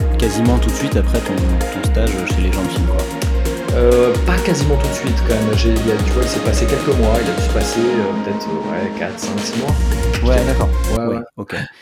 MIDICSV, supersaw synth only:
0, 0, Header, 1, 2, 480
1, 0, Start_track
1, 0, Key_signature, -5, "minor"
1, 0, Tempo, 461538
1, 472, Time_signature, 4, 2, 24, 8
1, 11405, End_track
2, 0, Start_track
2, 0, Title_t, "Supersaw synth"
2, 0, Program_c, 0, 81
2, 0, Note_on_c, 0, 61, 81
2, 0, Note_on_c, 0, 63, 73
2, 0, Note_on_c, 0, 65, 73
2, 0, Note_on_c, 0, 68, 71
2, 0, Note_on_c, 0, 77, 92
2, 203, Note_off_c, 0, 61, 0
2, 203, Note_off_c, 0, 63, 0
2, 203, Note_off_c, 0, 65, 0
2, 203, Note_off_c, 0, 68, 0
2, 203, Note_off_c, 0, 77, 0
2, 231, Note_on_c, 0, 61, 85
2, 231, Note_on_c, 0, 63, 80
2, 231, Note_on_c, 0, 65, 78
2, 231, Note_on_c, 0, 68, 79
2, 231, Note_on_c, 0, 80, 94
2, 334, Note_off_c, 0, 61, 0
2, 334, Note_off_c, 0, 63, 0
2, 334, Note_off_c, 0, 65, 0
2, 334, Note_off_c, 0, 68, 0
2, 334, Note_off_c, 0, 80, 0
2, 351, Note_on_c, 0, 61, 84
2, 351, Note_on_c, 0, 63, 77
2, 351, Note_on_c, 0, 65, 78
2, 351, Note_on_c, 0, 68, 75
2, 351, Note_on_c, 0, 75, 93
2, 454, Note_off_c, 0, 61, 0
2, 454, Note_off_c, 0, 63, 0
2, 454, Note_off_c, 0, 65, 0
2, 454, Note_off_c, 0, 68, 0
2, 454, Note_off_c, 0, 75, 0
2, 471, Note_on_c, 0, 63, 85
2, 471, Note_on_c, 0, 70, 85
2, 472, Note_on_c, 0, 60, 92
2, 472, Note_on_c, 0, 68, 84
2, 472, Note_on_c, 0, 75, 99
2, 803, Note_off_c, 0, 60, 0
2, 803, Note_off_c, 0, 63, 0
2, 803, Note_off_c, 0, 68, 0
2, 803, Note_off_c, 0, 70, 0
2, 803, Note_off_c, 0, 75, 0
2, 831, Note_on_c, 0, 60, 73
2, 831, Note_on_c, 0, 63, 71
2, 831, Note_on_c, 0, 68, 72
2, 831, Note_on_c, 0, 70, 69
2, 831, Note_on_c, 0, 75, 84
2, 1163, Note_off_c, 0, 60, 0
2, 1163, Note_off_c, 0, 63, 0
2, 1163, Note_off_c, 0, 68, 0
2, 1163, Note_off_c, 0, 70, 0
2, 1163, Note_off_c, 0, 75, 0
2, 1191, Note_on_c, 0, 63, 76
2, 1191, Note_on_c, 0, 68, 78
2, 1191, Note_on_c, 0, 70, 79
2, 1191, Note_on_c, 0, 75, 94
2, 1192, Note_on_c, 0, 60, 85
2, 1403, Note_off_c, 0, 60, 0
2, 1403, Note_off_c, 0, 63, 0
2, 1403, Note_off_c, 0, 68, 0
2, 1403, Note_off_c, 0, 70, 0
2, 1403, Note_off_c, 0, 75, 0
2, 1431, Note_on_c, 0, 60, 73
2, 1431, Note_on_c, 0, 63, 68
2, 1431, Note_on_c, 0, 68, 68
2, 1431, Note_on_c, 0, 70, 68
2, 1431, Note_on_c, 0, 75, 87
2, 1523, Note_off_c, 0, 60, 0
2, 1523, Note_off_c, 0, 63, 0
2, 1523, Note_off_c, 0, 68, 0
2, 1523, Note_off_c, 0, 70, 0
2, 1523, Note_off_c, 0, 75, 0
2, 1551, Note_on_c, 0, 60, 78
2, 1551, Note_on_c, 0, 63, 77
2, 1551, Note_on_c, 0, 68, 71
2, 1551, Note_on_c, 0, 70, 75
2, 1551, Note_on_c, 0, 77, 91
2, 1647, Note_off_c, 0, 68, 0
2, 1647, Note_off_c, 0, 77, 0
2, 1648, Note_off_c, 0, 60, 0
2, 1648, Note_off_c, 0, 63, 0
2, 1648, Note_off_c, 0, 70, 0
2, 1670, Note_on_c, 0, 60, 95
2, 1670, Note_on_c, 0, 63, 85
2, 1670, Note_on_c, 0, 68, 85
2, 1670, Note_on_c, 0, 70, 85
2, 1670, Note_on_c, 0, 77, 103
2, 1882, Note_off_c, 0, 68, 0
2, 1882, Note_off_c, 0, 70, 0
2, 1882, Note_off_c, 0, 77, 0
2, 1883, Note_off_c, 0, 60, 0
2, 1883, Note_off_c, 0, 63, 0
2, 1910, Note_on_c, 0, 60, 84
2, 1911, Note_on_c, 0, 63, 80
2, 1911, Note_on_c, 0, 68, 74
2, 1911, Note_on_c, 0, 70, 76
2, 1911, Note_on_c, 0, 78, 94
2, 2003, Note_off_c, 0, 60, 0
2, 2003, Note_off_c, 0, 63, 0
2, 2003, Note_off_c, 0, 68, 0
2, 2003, Note_off_c, 0, 70, 0
2, 2003, Note_off_c, 0, 78, 0
2, 2031, Note_on_c, 0, 60, 82
2, 2031, Note_on_c, 0, 63, 73
2, 2031, Note_on_c, 0, 68, 70
2, 2031, Note_on_c, 0, 70, 73
2, 2031, Note_on_c, 0, 77, 86
2, 2363, Note_off_c, 0, 60, 0
2, 2363, Note_off_c, 0, 63, 0
2, 2363, Note_off_c, 0, 68, 0
2, 2363, Note_off_c, 0, 70, 0
2, 2363, Note_off_c, 0, 77, 0
2, 2390, Note_on_c, 0, 61, 90
2, 2390, Note_on_c, 0, 65, 83
2, 2390, Note_on_c, 0, 70, 102
2, 2722, Note_off_c, 0, 61, 0
2, 2723, Note_off_c, 0, 65, 0
2, 2723, Note_off_c, 0, 70, 0
2, 2751, Note_on_c, 0, 61, 77
2, 2751, Note_on_c, 0, 65, 74
2, 2751, Note_on_c, 0, 70, 85
2, 3083, Note_off_c, 0, 61, 0
2, 3083, Note_off_c, 0, 65, 0
2, 3083, Note_off_c, 0, 70, 0
2, 3111, Note_on_c, 0, 61, 88
2, 3111, Note_on_c, 0, 65, 75
2, 3111, Note_on_c, 0, 70, 96
2, 3323, Note_off_c, 0, 61, 0
2, 3323, Note_off_c, 0, 65, 0
2, 3323, Note_off_c, 0, 70, 0
2, 3350, Note_on_c, 0, 65, 69
2, 3350, Note_on_c, 0, 70, 80
2, 3351, Note_on_c, 0, 61, 73
2, 3443, Note_off_c, 0, 61, 0
2, 3443, Note_off_c, 0, 65, 0
2, 3443, Note_off_c, 0, 70, 0
2, 3471, Note_on_c, 0, 61, 82
2, 3471, Note_on_c, 0, 65, 74
2, 3471, Note_on_c, 0, 72, 90
2, 4043, Note_off_c, 0, 61, 0
2, 4043, Note_off_c, 0, 65, 0
2, 4043, Note_off_c, 0, 72, 0
2, 4071, Note_on_c, 0, 61, 91
2, 4071, Note_on_c, 0, 65, 78
2, 4071, Note_on_c, 0, 73, 93
2, 4174, Note_off_c, 0, 61, 0
2, 4174, Note_off_c, 0, 65, 0
2, 4174, Note_off_c, 0, 73, 0
2, 4191, Note_on_c, 0, 61, 83
2, 4191, Note_on_c, 0, 65, 78
2, 4191, Note_on_c, 0, 70, 87
2, 4294, Note_off_c, 0, 61, 0
2, 4294, Note_off_c, 0, 65, 0
2, 4294, Note_off_c, 0, 70, 0
2, 4311, Note_on_c, 0, 61, 93
2, 4311, Note_on_c, 0, 66, 84
2, 4311, Note_on_c, 0, 70, 106
2, 4643, Note_off_c, 0, 61, 0
2, 4643, Note_off_c, 0, 66, 0
2, 4643, Note_off_c, 0, 70, 0
2, 4671, Note_on_c, 0, 66, 70
2, 4672, Note_on_c, 0, 61, 77
2, 4672, Note_on_c, 0, 70, 87
2, 5003, Note_off_c, 0, 61, 0
2, 5003, Note_off_c, 0, 66, 0
2, 5003, Note_off_c, 0, 70, 0
2, 5031, Note_on_c, 0, 61, 88
2, 5031, Note_on_c, 0, 66, 78
2, 5031, Note_on_c, 0, 70, 94
2, 5243, Note_off_c, 0, 61, 0
2, 5243, Note_off_c, 0, 66, 0
2, 5243, Note_off_c, 0, 70, 0
2, 5271, Note_on_c, 0, 61, 76
2, 5271, Note_on_c, 0, 66, 71
2, 5271, Note_on_c, 0, 70, 87
2, 5363, Note_off_c, 0, 61, 0
2, 5363, Note_off_c, 0, 66, 0
2, 5363, Note_off_c, 0, 70, 0
2, 5391, Note_on_c, 0, 61, 82
2, 5391, Note_on_c, 0, 73, 90
2, 5392, Note_on_c, 0, 66, 76
2, 5963, Note_off_c, 0, 61, 0
2, 5963, Note_off_c, 0, 66, 0
2, 5963, Note_off_c, 0, 73, 0
2, 5992, Note_on_c, 0, 61, 91
2, 5992, Note_on_c, 0, 66, 76
2, 5992, Note_on_c, 0, 75, 93
2, 6094, Note_off_c, 0, 61, 0
2, 6094, Note_off_c, 0, 66, 0
2, 6094, Note_off_c, 0, 75, 0
2, 6111, Note_on_c, 0, 61, 83
2, 6111, Note_on_c, 0, 70, 91
2, 6112, Note_on_c, 0, 66, 81
2, 6214, Note_off_c, 0, 61, 0
2, 6214, Note_off_c, 0, 66, 0
2, 6214, Note_off_c, 0, 70, 0
2, 6232, Note_on_c, 0, 61, 93
2, 6232, Note_on_c, 0, 63, 89
2, 6232, Note_on_c, 0, 65, 84
2, 6232, Note_on_c, 0, 68, 84
2, 6232, Note_on_c, 0, 75, 102
2, 6563, Note_off_c, 0, 61, 0
2, 6563, Note_off_c, 0, 63, 0
2, 6563, Note_off_c, 0, 65, 0
2, 6563, Note_off_c, 0, 68, 0
2, 6563, Note_off_c, 0, 75, 0
2, 6591, Note_on_c, 0, 65, 69
2, 6591, Note_on_c, 0, 75, 84
2, 6592, Note_on_c, 0, 61, 78
2, 6592, Note_on_c, 0, 63, 72
2, 6592, Note_on_c, 0, 68, 70
2, 6923, Note_off_c, 0, 61, 0
2, 6923, Note_off_c, 0, 63, 0
2, 6923, Note_off_c, 0, 65, 0
2, 6923, Note_off_c, 0, 68, 0
2, 6923, Note_off_c, 0, 75, 0
2, 6952, Note_on_c, 0, 61, 85
2, 6952, Note_on_c, 0, 63, 79
2, 6952, Note_on_c, 0, 65, 78
2, 6952, Note_on_c, 0, 68, 78
2, 6952, Note_on_c, 0, 75, 94
2, 7163, Note_off_c, 0, 61, 0
2, 7163, Note_off_c, 0, 63, 0
2, 7163, Note_off_c, 0, 65, 0
2, 7163, Note_off_c, 0, 68, 0
2, 7163, Note_off_c, 0, 75, 0
2, 7191, Note_on_c, 0, 61, 75
2, 7191, Note_on_c, 0, 65, 70
2, 7192, Note_on_c, 0, 63, 66
2, 7192, Note_on_c, 0, 68, 69
2, 7192, Note_on_c, 0, 75, 87
2, 7283, Note_off_c, 0, 61, 0
2, 7283, Note_off_c, 0, 63, 0
2, 7283, Note_off_c, 0, 65, 0
2, 7283, Note_off_c, 0, 68, 0
2, 7283, Note_off_c, 0, 75, 0
2, 7311, Note_on_c, 0, 61, 83
2, 7311, Note_on_c, 0, 63, 74
2, 7311, Note_on_c, 0, 65, 76
2, 7311, Note_on_c, 0, 68, 73
2, 7311, Note_on_c, 0, 77, 90
2, 7883, Note_off_c, 0, 61, 0
2, 7883, Note_off_c, 0, 63, 0
2, 7883, Note_off_c, 0, 65, 0
2, 7883, Note_off_c, 0, 68, 0
2, 7883, Note_off_c, 0, 77, 0
2, 7911, Note_on_c, 0, 61, 92
2, 7911, Note_on_c, 0, 63, 81
2, 7911, Note_on_c, 0, 65, 82
2, 7911, Note_on_c, 0, 68, 84
2, 7911, Note_on_c, 0, 80, 101
2, 8014, Note_off_c, 0, 61, 0
2, 8014, Note_off_c, 0, 63, 0
2, 8014, Note_off_c, 0, 65, 0
2, 8014, Note_off_c, 0, 68, 0
2, 8014, Note_off_c, 0, 80, 0
2, 8032, Note_on_c, 0, 61, 83
2, 8032, Note_on_c, 0, 63, 80
2, 8032, Note_on_c, 0, 65, 78
2, 8032, Note_on_c, 0, 68, 76
2, 8032, Note_on_c, 0, 75, 92
2, 8134, Note_off_c, 0, 61, 0
2, 8134, Note_off_c, 0, 63, 0
2, 8134, Note_off_c, 0, 65, 0
2, 8134, Note_off_c, 0, 68, 0
2, 8134, Note_off_c, 0, 75, 0
2, 10072, Note_on_c, 0, 61, 92
2, 10072, Note_on_c, 0, 65, 85
2, 10072, Note_on_c, 0, 70, 105
2, 10403, Note_off_c, 0, 65, 0
2, 10403, Note_off_c, 0, 70, 0
2, 10404, Note_off_c, 0, 61, 0
2, 10432, Note_on_c, 0, 61, 76
2, 10432, Note_on_c, 0, 65, 72
2, 10432, Note_on_c, 0, 70, 87
2, 10763, Note_off_c, 0, 61, 0
2, 10763, Note_off_c, 0, 65, 0
2, 10763, Note_off_c, 0, 70, 0
2, 10792, Note_on_c, 0, 61, 90
2, 10792, Note_on_c, 0, 65, 82
2, 10793, Note_on_c, 0, 70, 98
2, 11003, Note_off_c, 0, 61, 0
2, 11003, Note_off_c, 0, 65, 0
2, 11004, Note_off_c, 0, 70, 0
2, 11032, Note_on_c, 0, 61, 76
2, 11032, Note_on_c, 0, 65, 70
2, 11032, Note_on_c, 0, 70, 82
2, 11123, Note_off_c, 0, 61, 0
2, 11123, Note_off_c, 0, 65, 0
2, 11123, Note_off_c, 0, 70, 0
2, 11152, Note_on_c, 0, 61, 84
2, 11152, Note_on_c, 0, 65, 76
2, 11152, Note_on_c, 0, 72, 92
2, 11248, Note_off_c, 0, 61, 0
2, 11248, Note_off_c, 0, 65, 0
2, 11248, Note_off_c, 0, 72, 0
2, 11271, Note_on_c, 0, 72, 102
2, 11272, Note_on_c, 0, 61, 93
2, 11272, Note_on_c, 0, 65, 85
2, 11405, Note_off_c, 0, 61, 0
2, 11405, Note_off_c, 0, 65, 0
2, 11405, Note_off_c, 0, 72, 0
2, 11405, End_track
0, 0, End_of_file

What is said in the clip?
quasiment tout de suite après ton, ton stage chez les gens de film, quoi euh, Pas quasiment tout de suite, quand même. Tu vois, il s'est passé quelques mois. Il a dû se passer peut-être ouais, 4, 5, 6 mois. Ouais, d'accord. Ouais, ouais, Ok.